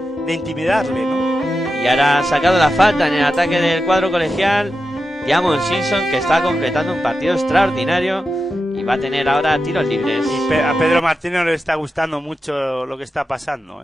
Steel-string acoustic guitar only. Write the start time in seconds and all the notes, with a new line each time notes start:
Already playing: C4 E4 B4
0.17 E4
0.42 A2
0.68 C4
0.93 muted steel-string acoustic guitar stroke
1.20 B4
1.43 E3
1.67 C4
1.93 muted steel-string acoustic guitar stroke
2.20 E4
2.44 A2
2.70 C4
2.95 muted steel-string acoustic guitar stroke
3.20 A4
3.34 B4
3.46 E3
3.72 C4
3.95 muted steel-string acoustic guitar stroke
4.22 E4
4.46 A2
4.73 C4
4.96 muted steel-string acoustic guitar stroke
5.22 C5
5.47 A2
5.72 C4
5.97 muted steel-string acoustic guitar stroke
6.22 C4
6.49 A2
6.74 C4
6.98 muted steel-string acoustic guitar stroke
7.25 C5
7.49 A2
7.76 C4
7.99 muted steel-string acoustic guitar stroke
8.26 F4
8.51 G3
8.77 G4
8.99 muted steel-string acoustic guitar stroke
9.26 B4
9.51 D3
9.77 G4
10.01 muted steel-string acoustic guitar stroke
10.28 B4
10.53 A2 A3 C4 E4 B4
10.80 C4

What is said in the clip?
de intimidarle, ¿no? Y ahora ha sacado la falta en el ataque del cuadro colegial. Diamond Simpson, que está completando un partido extraordinario. Y va a tener ahora tiros libres. Y Pe- a Pedro Martínez no le está gustando mucho lo que está pasando.